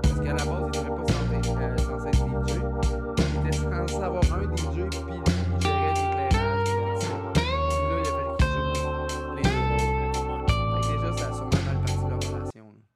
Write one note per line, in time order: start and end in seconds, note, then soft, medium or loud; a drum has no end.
0.03 1.06 D2 medium
0.03 0.39 B3 medium
0.03 0.39 D#4 soft
0.03 0.38 G#4 medium
0.03 0.38 B4 medium
0.03 kick medium
0.03 closed hi-hat medium
0.38 4.18 A#3 medium
0.38 4.18 D4 medium
0.38 4.18 G4 medium
0.38 closed hi-hat medium
0.73 closed hi-hat medium
1.08 2.10 A#1 medium
1.08 snare medium
1.08 closed hi-hat medium
1.43 closed hi-hat soft
1.78 kick medium
1.78 closed hi-hat medium
2.13 3.15 C2 medium
2.13 kick medium
2.13 closed hi-hat medium
2.48 closed hi-hat medium
2.83 kick medium
2.83 closed hi-hat soft
3.17 4.19 D2 medium
3.17 snare medium
3.17 closed hi-hat medium
3.52 closed hi-hat medium
3.88 closed hi-hat soft
4.22 5.23 D#2 medium
4.22 4.57 D4 soft
4.22 4.57 F#4 medium
4.22 4.57 G#4 medium
4.22 4.57 B4 medium
4.22 kick loud
4.22 closed hi-hat medium
4.57 8.36 C#4 medium
4.57 8.36 F4 soft
4.57 8.36 G4 medium
4.57 8.36 A#4 medium
4.57 closed hi-hat medium
4.92 closed hi-hat medium
5.26 6.28 F2 medium
5.26 snare medium
5.26 closed hi-hat medium
5.61 6.34 G4 medium
5.61 closed hi-hat medium
5.95 closed hi-hat medium
6.31 7.32 G2 medium
6.31 7.04 A#4 medium
6.31 kick medium
6.31 closed hi-hat medium
6.66 closed hi-hat medium
7.01 7.40 A4 medium
7.01 snare soft
7.01 closed hi-hat medium
7.35 8.36 D#2 medium
7.35 8.41 C#5 medium
7.35 snare loud
7.35 closed hi-hat medium
7.70 closed hi-hat medium
8.05 closed hi-hat soft
8.39 9.41 D2 medium
8.39 12.51 C4 medium
8.39 12.51 D4 medium
8.39 12.51 F#4 medium
8.39 12.51 A4 medium
8.39 9.48 C5 medium
8.39 kick medium
8.39 closed hi-hat medium
8.75 closed hi-hat medium
9.09 closed hi-hat soft
9.43 10.45 C2 medium
9.43 10.52 A4 medium
9.43 snare medium
9.43 closed hi-hat medium
9.79 closed hi-hat soft
10.14 closed hi-hat medium
10.48 11.49 A1 medium
10.48 12.51 D5 medium
10.48 kick medium
10.48 closed hi-hat medium
10.83 closed hi-hat medium
11.17 closed hi-hat medium
11.52 12.51 F#1 medium
11.52 snare medium
11.52 closed hi-hat medium
11.87 closed hi-hat medium
12.21 closed hi-hat medium